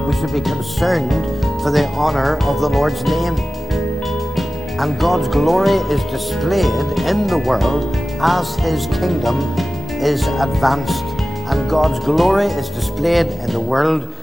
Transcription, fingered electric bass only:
0.00 0.19 D#2 loud
0.29 0.42 D#2 medium
0.45 0.71 G#2 medium
0.77 1.03 A#2 medium
1.11 1.37 A#1 medium
1.43 1.69 D#2 medium
1.75 2.01 G#1 loud
2.07 2.34 A#1 medium
2.41 2.93 G#1 medium
3.05 3.32 B1 medium
3.38 3.64 C#2 loud
3.71 3.97 D#2 loud
4.04 4.71 D#2 medium
4.69 5.01 F#1 medium
5.01 5.53 G#1 loud
5.67 5.93 G#1 medium
5.98 6.24 C#2 medium
6.31 6.57 D#2 loud
6.63 6.90 E2 medium
6.96 7.22 D#2 loud
7.28 7.55 G#1 loud
7.61 8.13 A#1 loud
8.26 8.52 D2 medium
8.58 8.84 D#2 loud
8.92 9.18 F2 loud
9.24 9.76 F2 medium
9.90 10.16 D2 loud
10.22 10.74 D#2 loud
10.86 11.13 D#2 medium
11.19 11.45 G#2 medium
11.52 11.78 A#1 loud
11.84 12.10 C#2 medium
12.16 12.29 B1 loud
12.49 12.75 F#1 loud
12.82 13.08 G#1 medium
13.15 13.41 G#1 medium
13.47 13.70 G#2 medium

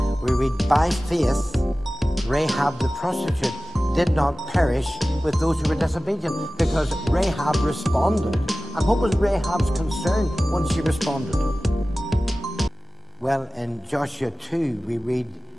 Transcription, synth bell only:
0.28 0.72 D6 medium
1.23 1.34 D6 medium
1.86 1.97 A#5 medium
2.33 2.45 C6 medium
2.49 2.60 C6 medium
2.81 3.25 A#5 medium
3.44 3.55 A#5 medium
3.75 3.87 C6 medium
4.38 4.50 A#5 medium
4.86 4.97 A5 medium
5.02 5.13 A#5 medium
5.33 5.78 C6 medium
6.28 6.39 D6 medium
6.91 7.02 A#5 medium
7.39 7.50 C6 medium
7.54 7.66 D6 medium
7.86 8.30 D6 loud
8.49 8.60 C6 medium
8.81 8.92 A#5 medium
9.44 9.55 C6 medium
9.91 10.02 A#5 medium
10.07 10.18 C6 medium
10.39 10.83 D6 loud
11.33 11.44 D6 medium
11.96 12.08 A#5 medium
12.44 12.55 C6 medium
12.60 12.68 A#5 medium

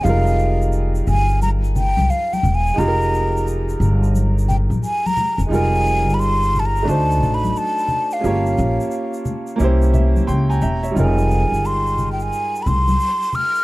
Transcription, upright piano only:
0.01 2.72 G#3 medium
0.01 2.73 D#4 medium
0.01 2.74 F4 medium
0.07 2.75 G3 medium
0.07 2.76 A#4 medium
2.74 5.45 G#3 medium
2.74 5.46 D#4 medium
2.74 5.47 F4 medium
2.80 5.48 G4 medium
2.80 2.88 G#4 medium
2.88 5.52 A#4 medium
5.47 6.82 G#3 medium
5.47 6.83 D#4 medium
5.51 6.85 G3 medium
5.51 6.84 F4 medium
5.51 6.86 A#4 medium
6.83 8.19 A3 medium
6.83 8.20 D4 medium
6.87 8.21 D#4 medium
6.87 8.22 F#4 medium
6.87 8.23 C5 medium
8.19 8.30 G#3 medium
8.19 9.56 C#4 medium
8.23 9.54 A#3 medium
8.23 9.57 F4 medium
8.23 9.58 G4 medium
8.23 9.59 C#5 medium
9.56 10.92 A#3 medium
9.56 10.93 C#4 medium
9.56 10.94 E4 medium
9.62 10.94 G4 medium
9.62 10.29 C5 medium
9.93 10.25 E5 medium
10.27 10.48 G5 medium
10.27 10.48 C6 medium
10.49 10.60 G5 medium
10.49 10.61 G#5 medium
10.49 10.60 A#5 medium
10.62 10.82 E5 medium
10.62 10.83 G5 medium
10.62 10.94 A#5 medium
10.83 11.16 C#5 soft
10.83 11.16 E5 medium
10.91 10.96 G3 medium
10.91 13.63 D#4 medium
10.91 13.64 F4 medium
10.97 13.64 G3 medium
10.97 13.63 G#3 medium
10.97 13.64 A#4 medium

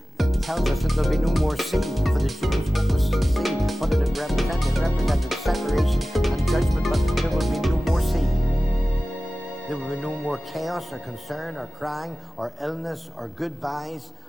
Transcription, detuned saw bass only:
0.34 0.41 D#1 medium
0.57 0.75 D#1 medium
0.80 1.46 D#1 medium
1.73 1.81 D#1 medium
1.96 2.04 G#1 medium
2.20 2.27 G#1 loud
2.43 2.61 G#1 medium
2.66 3.32 G#1 medium
3.59 3.67 G#1 medium
3.83 3.90 D#1 medium
4.06 4.13 D#1 loud
4.29 4.47 D#1 medium
4.52 5.18 D#1 medium
5.45 5.53 D#1 medium
5.69 5.76 F1 medium
5.92 5.99 F1 loud
6.15 6.33 F1 medium
6.38 6.93 F1 medium
6.94 7.27 F1 medium
7.31 7.39 F1 loud
7.41 7.52 A#1 medium
7.64 7.79 D#1 loud
7.87 8.99 D#1 loud

